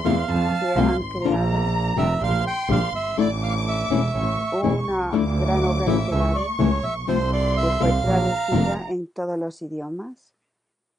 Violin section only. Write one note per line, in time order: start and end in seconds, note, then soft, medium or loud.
0.00 0.29 C6 loud
0.30 0.77 A5 loud
0.77 1.24 C6 loud
1.24 2.20 A#5 loud
2.22 3.14 C6 loud
3.17 4.14 D6 loud
4.15 4.61 C#6 loud
4.64 5.03 C#6 loud
5.06 5.13 C#6 medium
5.13 6.11 D6 loud
6.11 7.08 C#6 loud
7.09 8.06 C6 loud
8.05 8.91 A#5 loud